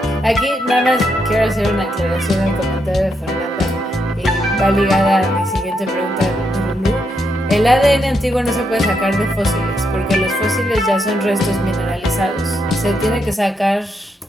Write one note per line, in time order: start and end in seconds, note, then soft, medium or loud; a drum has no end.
0.00 0.28 D2 loud
0.00 0.20 G#3 medium
0.00 0.17 D4 medium
0.00 0.20 D4 medium
0.00 0.18 F4 medium
0.00 0.20 F4 loud
0.00 0.18 G#4 medium
0.00 0.19 B4 medium
0.00 0.18 D5 medium
0.00 0.33 G#5 medium
0.00 closed hi-hat medium
0.21 muted clean electric guitar stroke soft
0.35 0.68 E5 medium
0.35 kick medium
0.35 closed hi-hat medium
0.53 muted clean electric guitar stroke soft
0.66 0.85 G#3 medium
0.66 1.52 D4 medium
0.66 0.85 D4 medium
0.66 1.52 F4 medium
0.66 0.84 F4 medium
0.66 1.52 G#4 medium
0.66 1.53 B4 medium
0.66 0.84 B4 medium
0.66 closed hi-hat soft
0.70 0.85 G#5 medium
0.85 1.00 E5 medium
0.85 muted clean electric guitar stroke soft
1.00 1.14 E1 medium
1.00 1.20 G#3 medium
1.00 1.21 D4 medium
1.00 1.21 F4 medium
1.00 1.21 B4 medium
1.00 2.27 E5 loud
1.00 snare loud
1.00 closed hi-hat medium
1.00 tambourine loud
1.18 1.65 G#1 medium
1.32 muted clean electric guitar stroke soft
1.32 closed hi-hat medium
1.49 muted clean electric guitar stroke soft
1.64 1.78 A1 medium
1.64 1.86 G3 medium
1.64 2.77 C4 medium
1.64 1.86 C4 medium
1.64 2.78 E4 medium
1.64 1.86 E4 medium
1.64 2.78 G4 medium
1.64 2.78 B4 medium
1.64 1.86 B4 medium
1.64 kick loud
1.64 closed hi-hat medium
1.97 2.32 E2 medium
1.97 muted clean electric guitar stroke soft
1.97 closed hi-hat medium
2.15 muted clean electric guitar stroke soft
2.30 2.55 A1 medium
2.30 muted clean electric guitar stroke soft
2.30 snare loud
2.30 closed hi-hat medium
2.30 tambourine loud
2.46 2.61 C4 soft
2.46 2.62 E4 soft
2.46 2.62 B4 soft
2.62 3.37 D2 medium
2.62 2.80 G3 medium
2.62 2.80 C4 medium
2.62 2.79 E4 medium
2.62 2.79 B4 medium
2.62 closed hi-hat medium
2.80 muted clean electric guitar stroke soft
2.95 kick medium
2.95 closed hi-hat medium
3.12 muted clean electric guitar stroke soft
3.27 3.45 G3 medium
3.27 4.12 C4 medium
3.27 3.45 C4 medium
3.27 4.12 E4 medium
3.27 3.44 E4 medium
3.27 4.13 G4 medium
3.27 4.13 B4 medium
3.27 3.43 B4 medium
3.27 closed hi-hat medium
3.45 muted clean electric guitar stroke soft
3.60 3.74 E2 medium
3.60 3.81 G3 medium
3.60 3.81 C4 medium
3.60 3.81 E4 medium
3.60 3.81 B4 medium
3.60 kick medium
3.60 snare medium
3.60 closed hi-hat medium
3.60 tambourine medium
3.93 4.18 A1 medium
3.93 muted clean electric guitar stroke soft
3.93 closed hi-hat medium
4.10 muted clean electric guitar stroke soft
4.23 4.50 A1 medium
4.23 4.45 G3 medium
4.23 5.37 C4 medium
4.23 4.46 C4 medium
4.23 5.38 E4 medium
4.23 4.46 E4 medium
4.23 5.38 G4 medium
4.23 5.38 B4 medium
4.23 4.46 B4 medium
4.23 kick loud
4.23 crash medium
4.27 4.43 A5 medium
4.44 4.58 G5 medium
4.57 4.83 C2 medium
4.57 4.75 E5 medium
4.57 muted clean electric guitar stroke soft
4.57 closed hi-hat medium
4.74 4.92 D5 medium
4.74 muted clean electric guitar stroke soft
4.90 5.03 A1 medium
4.90 6.82 A4 medium
4.90 muted clean electric guitar stroke soft
4.90 snare loud
4.90 closed hi-hat medium
4.90 tambourine loud
5.06 5.22 C4 soft
5.06 5.22 E4 soft
5.06 5.22 B4 medium
5.22 5.47 G2 medium
5.22 5.40 G3 medium
5.22 5.39 C4 medium
5.22 5.38 E4 medium
5.22 5.38 B4 medium
5.22 closed hi-hat medium
5.39 muted clean electric guitar stroke soft
5.55 kick medium
5.55 closed hi-hat medium
5.72 muted clean electric guitar stroke soft
5.87 6.05 G3 medium
5.87 6.72 C4 medium
5.87 6.04 C4 medium
5.87 6.72 E4 medium
5.87 6.03 E4 medium
5.87 6.73 G4 medium
5.87 6.73 B4 medium
5.87 6.03 B4 medium
5.87 closed hi-hat medium
6.04 muted clean electric guitar stroke soft
6.20 6.33 A1 medium
6.20 6.41 G3 medium
6.20 6.41 C4 medium
6.20 6.41 E4 loud
6.20 6.41 B4 medium
6.20 snare loud
6.20 closed hi-hat medium
6.20 tambourine loud
6.38 6.74 A1 medium
6.53 muted clean electric guitar stroke soft
6.53 closed hi-hat medium
6.70 muted clean electric guitar stroke soft
6.84 6.99 A1 medium
6.84 7.05 G3 medium
6.84 7.97 C4 medium
6.84 7.06 C4 medium
6.84 7.98 E4 medium
6.84 7.06 E4 loud
6.84 7.98 G4 medium
6.84 7.06 B4 loud
6.84 7.98 C5 medium
6.84 kick loud
6.84 closed hi-hat medium
7.17 7.52 E2 medium
7.17 muted clean electric guitar stroke soft
7.17 closed hi-hat medium
7.35 muted clean electric guitar stroke soft
7.50 7.75 A1 medium
7.50 muted clean electric guitar stroke soft
7.50 snare loud
7.50 closed hi-hat medium
7.50 tambourine loud
7.67 7.82 C4 soft
7.67 7.82 E4 soft
7.67 7.83 B4 soft
7.83 8.57 D2 medium
7.83 8.00 G3 medium
7.83 7.99 C4 medium
7.83 7.99 E4 medium
7.83 7.99 B4 medium
7.83 closed hi-hat medium
8.00 muted clean electric guitar stroke medium
8.00 snare soft
8.15 kick medium
8.15 closed hi-hat medium
8.32 muted clean electric guitar stroke soft
8.47 8.64 G3 medium
8.47 9.32 C4 medium
8.47 8.64 C4 medium
8.47 9.32 E4 medium
8.47 8.64 E4 medium
8.47 9.32 G4 medium
8.47 8.63 B4 medium
8.47 9.33 D5 medium
8.47 closed hi-hat medium
8.64 muted clean electric guitar stroke soft
8.79 8.93 E2 medium
8.79 9.00 G3 medium
8.79 9.00 C4 medium
8.79 9.01 E4 medium
8.79 9.01 B4 medium
8.79 snare loud
8.79 closed hi-hat medium
8.79 tambourine loud
8.83 10.08 E5 loud
9.12 9.38 A1 medium
9.12 muted clean electric guitar stroke soft
9.12 closed hi-hat medium
9.31 muted clean electric guitar stroke soft
9.45 9.70 A1 medium
9.45 9.65 G3 medium
9.45 10.57 C4 medium
9.45 9.66 C4 medium
9.45 10.57 E4 medium
9.45 9.66 E4 medium
9.45 10.58 G4 medium
9.45 9.66 B4 medium
9.45 10.58 D5 medium
9.45 kick loud
9.45 closed hi-hat medium
9.77 10.02 C2 medium
9.77 muted clean electric guitar stroke soft
9.77 closed hi-hat medium
9.94 muted clean electric guitar stroke soft
10.09 10.23 A1 medium
10.09 muted clean electric guitar stroke soft
10.09 snare medium
10.09 closed hi-hat medium
10.09 tambourine loud
10.14 10.29 D5 medium
10.27 10.42 C4 soft
10.27 10.42 E4 soft
10.27 10.42 B4 soft
10.27 10.75 C5 medium
10.42 10.67 G2 loud
10.42 10.60 G3 medium
10.42 10.59 C4 medium
10.42 10.59 E4 medium
10.42 10.59 B4 medium
10.42 closed hi-hat medium
10.60 muted clean electric guitar stroke soft
10.75 11.08 A4 medium
10.75 kick medium
10.75 closed hi-hat medium
10.92 muted clean electric guitar stroke soft
11.07 11.24 G3 medium
11.07 11.92 C4 medium
11.07 11.24 C4 medium
11.07 11.92 E4 medium
11.07 11.24 E4 medium
11.07 11.93 G4 medium
11.07 11.23 B4 medium
11.07 11.93 B4 medium
11.07 closed hi-hat medium
11.24 muted clean electric guitar stroke soft
11.40 11.53 A1 medium
11.40 11.60 G3 medium
11.40 11.60 C4 medium
11.40 11.60 E4 medium
11.40 11.61 B4 medium
11.40 snare loud
11.40 closed hi-hat medium
11.40 tambourine loud
11.57 11.94 A1 medium
11.73 muted clean electric guitar stroke soft
11.73 closed hi-hat medium
11.89 muted clean electric guitar stroke soft
12.04 12.18 A1 medium
12.04 12.25 G3 medium
12.04 12.25 C4 medium
12.04 13.17 C4 medium
12.04 12.25 E4 medium
12.04 13.18 E4 medium
12.04 13.18 G4 medium
12.04 12.25 B4 loud
12.04 13.18 B4 medium
12.04 kick loud
12.04 closed hi-hat medium
12.36 12.71 E2 medium
12.36 muted clean electric guitar stroke soft
12.36 closed hi-hat medium
12.53 muted clean electric guitar stroke soft
12.69 12.95 A1 medium
12.69 muted clean electric guitar stroke soft
12.69 snare loud
12.69 closed hi-hat medium
12.69 tambourine loud
12.85 13.00 C4 soft
12.85 13.01 E4 medium
12.85 13.01 B4 medium
13.00 13.34 D2 medium
13.00 13.18 G3 medium
13.00 13.18 C4 medium
13.00 13.17 E4 medium
13.00 13.16 B4 medium
13.00 closed hi-hat medium
13.18 muted clean electric guitar stroke soft
13.18 snare soft